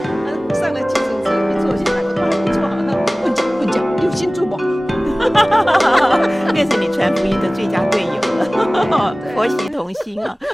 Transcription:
<<
  \new Staff \with { instrumentName = "Steel pan" } { \time 4/4 \key a \dorian \tempo 4 = 99 r8. d''16 r16 c''16 c''16 r16 d''8. r16 b'16 r16 d''16 r16 | r8. d''16 r16 c''16 c''16 r16 a'8. r4 r16 | r8. d''16 r16 c''16 c''16 r16 d''8. r16 b'16 r16 d''16 r16 | r8. d''16 r16 c''16 c''16 r16 a'8. r4 r16 | }
  \new Staff \with { instrumentName = "Marimba" } { \time 4/4 \key a \dorian <a c' g'>4 r8 <a c' g'>8 <g d' e'>8 <g d' e'>8 r8 <g d' e'>8 | <b c' e'>4 r8 <b c' e'>8 <c' d' fis'>8 <c' d' fis'>8 r8 <c' d' fis'>8 | <a c' g'>4 r8 <a c' g'>8 <g d' e'>8 <g d' e'>8 r8 <g d' e'>8 | <b c' e'>4 r8 <b c' e'>8 <c' d' fis'>8 <c' d' fis'>8 r8 <c' d' fis'>8 | }
  \new Staff \with { instrumentName = "Nylon-string guitar" } { \time 4/4 \key a \dorian a,8 c'4 g'8 e8 d'8 e'8 d'8 | c8 e'8 c'8 b'8 d8 c'8 fis'8 c'8 | a,8 e'8 c'8 c''8 e8 d'8 e'8 d'8 | c8 e'8 c'8 b'8 d8 c'8 fis'8 c'8 | }
  \new Staff \with { instrumentName = "Bass clarinet" } { \clef bass \time 4/4 \key a \dorian a,8. g,8. fis,8 e,4 r8 e,8 | c,8. d,8. c,8 d,4 r4 | a,8. g,8. fis,8 e,4 r8 e,8 | c,8. d,8. c,8 d,4 r4 | }
  \new DrumStaff \with { instrumentName = "Drums" } \drummode { \time 4/4 bd8. bd16 r8 <ss sn>8 r8. bd16 <ss sn>8 bd16 sn16 | bd8. bd16 <ss sn>8 <ss sn>8 r8 bd16 bd16 r4 | bd8. bd16 r8 <ss sn>8 r8. bd16 <ss sn>8 bd16 sn16 | bd8. bd16 <ss sn>8 <ss sn>8 r8 bd16 bd16 r8. sn16 | }
>>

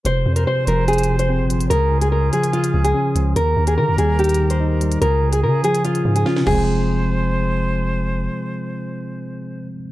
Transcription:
<<
  \new Staff \with { instrumentName = "Nylon-string guitar" } { \time 4/4 \key f \minor \tempo 4 = 145 c''8. bes'16 c''8 bes'8 aes'8. c''4~ c''16 | bes'8. aes'16 bes'8 aes'8 f'8. aes'4~ aes'16 | bes'8. aes'16 bes'8 aes'8 g'8. c''4~ c''16 | bes'8. aes'16 bes'8 aes'8 f'8. aes'16 f'8 aes'8~ |
aes'2. r4 | r1 | }
  \new Staff \with { instrumentName = "Woodwind section" } { \time 4/4 \key f \minor <f f' aes' c''>1 | <des des' aes'>1 | <ees' g' bes'>1 | <des' f' aes'>2.~ <des' f' aes'>8 <f f' aes' c''>8~ |
<f f' aes' c''>1~ | <f f' aes' c''>1 | }
  \new Staff \with { instrumentName = "Tine electric piano" } { \clef bass \time 4/4 \key f \minor c8 c8 c8 f8 c8 c8 c'8 f8 | des8 des8 des8 f8 des8 des8 des'8 f8 | ees8 ees8 ees8 g8 ees8 ees8 ees'8 g8 | des8 des8 des8 f8 des8 des8 des'8 <c f aes c'>8~ |
<c f aes c'>1~ | <c f aes c'>1 | }
  \new Staff \with { instrumentName = "808-style bass" } { \clef bass \time 4/4 \key f \minor f,,8 f,8 r8 f,,4.~ f,,16 g,,8. | des,4. r4 des,8 r8 des,8 | ees,8 ees,8 ees16 ees,16 ees,2~ ees,8 | des,4 des8 r4 aes,8 r8 f,,8~ |
f,,1 | r1 | }
  \new DrumStaff \with { instrumentName = "Drums" } \drummode { \time 4/4 hh8. hh16 r8 hh8 hh32 hh32 hh32 hh16. hh16 r8 hh16 hh16 | hh8. hh16 r8 hh16 hh16 hh16 hh8 hh16 r8 hh8 | hh8. hh16 r8 hh8 hh32 hh32 hh32 hh16. hh16 r8 hh16 hh16 | hh8. hh16 r8 hh16 hh16 hh16 hh8 hh16 sn16 sn16 <cymc bd>8 |
r4 r4 r4 r4 | r4 r4 r4 r4 | }
>>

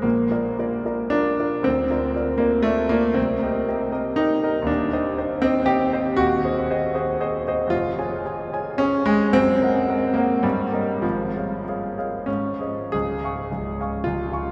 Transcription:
\new Staff \with { instrumentName = "Grand piano" } { \time 3/4 \key bes \major \tempo 4 = 114 << { <bes,, bes,>8 <f' bes' d''>8 <f' bes' d''>8 <f' bes' d''>8 <f' bes' d''>8 <f' bes' d''>8 | d,8 <f' bes' d''>8 <f' bes' d''>8 <f' bes' d''>8 <f' bes' d''>8 <f' bes' d''>8 | c,8 <g' bes' ees''>8 <g' bes' ees''>8 <g' bes' ees''>8 <g' bes' ees''>8 <g' bes' ees''>8 | <ees,, ees,>8 <g' c'' ees''>8 <g' c'' ees''>8 <g' c'' ees''>8 <c'' ees''>8 <g' c'' ees''>8 |
\key des \major <ees,, ees,>8 <aes' c'' ees''>8 <aes' c'' ees''>8 <aes' c'' ees''>8 <aes' c'' ees''>8 <aes' c'' ees''>8 | <f,, f,>8 <aes' des'' aes''>8 <aes' des'' aes''>8 <aes' des'' aes''>8 <aes' des'' aes''>8 <aes' des'' aes''>8 | <ges,, ges,>8 <bes' ees'' ges''>8 <bes' ees'' ges''>8 <bes' ees'' ges''>8 g,8 <bes' des'' ees''>8 | <aes,, aes,>8 <aes' des'' f''>8 <aes' des'' f''>8 <aes' des'' f''>8 aes,8 <aes' c'' ees''>8 |
<des,, des,>8 <f'' aes'' des'''>8 <des,, des,>8 <f'' aes'' des'''>8 <des,, des,>8 <f'' aes'' des'''>8 | } \\ { bes2 d'4 | c'4. bes8 a8 bes8 | c'2 ees'4 | d'4. c'8 g'4 |
ges'2. | f'2 des'8 aes8 | c'4. bes8 g4 | f2 des'4 |
aes'2 f'4 | } >> }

